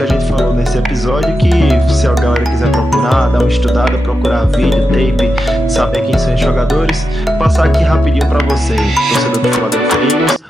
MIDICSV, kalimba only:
0, 0, Header, 1, 2, 480
1, 0, Start_track
1, 0, Tempo, 377358
1, 125, Time_signature, 4, 2, 24, 8
1, 13182, End_track
2, 0, Start_track
2, 0, Title_t, "Kalimba"
2, 0, Program_c, 0, 108
2, 126, Note_on_c, 0, 76, 88
2, 350, Note_off_c, 0, 76, 0
2, 488, Note_on_c, 0, 74, 84
2, 712, Note_off_c, 0, 74, 0
2, 843, Note_on_c, 0, 78, 83
2, 1068, Note_off_c, 0, 78, 0
2, 1564, Note_on_c, 0, 76, 80
2, 1789, Note_off_c, 0, 76, 0
2, 1928, Note_on_c, 0, 78, 79
2, 2074, Note_off_c, 0, 78, 0
2, 2166, Note_on_c, 0, 76, 77
2, 2313, Note_off_c, 0, 76, 0
2, 2763, Note_on_c, 0, 78, 88
2, 2988, Note_off_c, 0, 78, 0
2, 3127, Note_on_c, 0, 80, 80
2, 3351, Note_off_c, 0, 80, 0
2, 3481, Note_on_c, 0, 81, 75
2, 3636, Note_off_c, 0, 81, 0
2, 3721, Note_on_c, 0, 83, 77
2, 3876, Note_off_c, 0, 83, 0
2, 3964, Note_on_c, 0, 73, 90
2, 4189, Note_off_c, 0, 73, 0
2, 4327, Note_on_c, 0, 71, 82
2, 4551, Note_off_c, 0, 71, 0
2, 4684, Note_on_c, 0, 74, 86
2, 4909, Note_off_c, 0, 74, 0
2, 5404, Note_on_c, 0, 73, 83
2, 5629, Note_off_c, 0, 73, 0
2, 5768, Note_on_c, 0, 74, 79
2, 5914, Note_off_c, 0, 74, 0
2, 6005, Note_on_c, 0, 73, 77
2, 6153, Note_off_c, 0, 73, 0
2, 6601, Note_on_c, 0, 73, 84
2, 6827, Note_off_c, 0, 73, 0
2, 6964, Note_on_c, 0, 76, 85
2, 7190, Note_off_c, 0, 76, 0
2, 7323, Note_on_c, 0, 73, 78
2, 7476, Note_off_c, 0, 73, 0
2, 7564, Note_on_c, 0, 73, 84
2, 7717, Note_off_c, 0, 73, 0
2, 7802, Note_on_c, 0, 76, 92
2, 8028, Note_off_c, 0, 76, 0
2, 8169, Note_on_c, 0, 74, 85
2, 8392, Note_off_c, 0, 74, 0
2, 8522, Note_on_c, 0, 78, 88
2, 8748, Note_off_c, 0, 78, 0
2, 9246, Note_on_c, 0, 76, 85
2, 9470, Note_off_c, 0, 76, 0
2, 9606, Note_on_c, 0, 78, 83
2, 9754, Note_off_c, 0, 78, 0
2, 9850, Note_on_c, 0, 76, 75
2, 9995, Note_off_c, 0, 76, 0
2, 10444, Note_on_c, 0, 78, 90
2, 10669, Note_off_c, 0, 78, 0
2, 10811, Note_on_c, 0, 80, 88
2, 11033, Note_off_c, 0, 80, 0
2, 11167, Note_on_c, 0, 81, 78
2, 11319, Note_off_c, 0, 81, 0
2, 11405, Note_on_c, 0, 83, 81
2, 11557, Note_off_c, 0, 83, 0
2, 11644, Note_on_c, 0, 73, 92
2, 11869, Note_off_c, 0, 73, 0
2, 12011, Note_on_c, 0, 71, 85
2, 12233, Note_off_c, 0, 71, 0
2, 12368, Note_on_c, 0, 74, 85
2, 12591, Note_off_c, 0, 74, 0
2, 13087, Note_on_c, 0, 73, 85
2, 13182, Note_off_c, 0, 73, 0
2, 13182, End_track
0, 0, End_of_file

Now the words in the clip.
a gente falou nesse episódio que se a galera quiser procurar, dar uma estudada, procurar vídeo, tape, saber quem são os jogadores, passar aqui rapidinho para você, torcedor do Philadelphia Eagles.